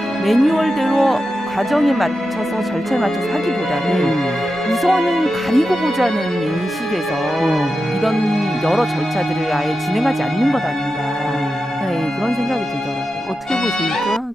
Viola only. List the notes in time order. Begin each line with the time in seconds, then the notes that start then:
0.03 C#4
0.46 D#4
0.85 D#4
1.06 C#4
1.25 B3
1.65 B3
2.85 G#4
3.23 A4
3.62 B4
3.85 A4
4.03 G#4
4.64 C#5
4.85 B4
5.25 A4
5.64 B4
6.05 C#5
6.28 A4
6.47 G#4
7.08 C#5
7.27 B4
7.69 A#4
8.10 G#4
8.33 F#4
8.53 F4
8.97 D#4
9.42 F#4
9.67 F4
9.91 D#4
10.42 C#4
13.49 C#5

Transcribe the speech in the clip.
매뉴얼대로 과정에 맞춰서 절차에 맞춰서 하기보다는 음. 우선은 가리고 보자는 인식에서 음. 이런 여러 절차들을 아예 진행하지 않는 것 아닌가 아. 네, 그런 생각이 들더라고요. 어떻게 보십니까?